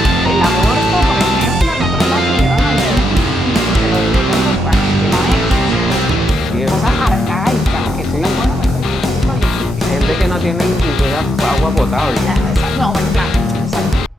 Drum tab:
CC |x-xxx-xx|x-x-x-x-|x-x-x-x-|x-x-x---|
HH |--------|--------|--------|--------|
SD |--o---o-|--o---o-|--o---o-|--o---o-|
FT |--------|--------|--------|-------o|
BD |o--o-o--|o---oo-o|o--o-o--|o--oo---|

CC |--------|--------|--------|--------|
HH |o-o-o-o-|o-o-o-o-|o-o-o-o-|o-o-o-o-|
SD |--o---o-|--o---o-|--o---o-|--o---o-|
FT |--------|--------|--------|--------|
BD |o--oo--o|---oo--o|o--oo--o|o--oo--o|

CC |--------|
HH |o-o-o-o-|
SD |--o---o-|
FT |--------|
BD |o--oo--o|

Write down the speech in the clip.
el aborto, por ejemplo, en otros lados te llevan al niño y te lo devuelven con el Sí. que no es. O sea, Sí, es cosas arcaicas que tú las pones a pensar y tú, eso todavía existe. Gente que no tiene ni siquiera agua potable. Ah, esa- No, bueno, claro, exacto.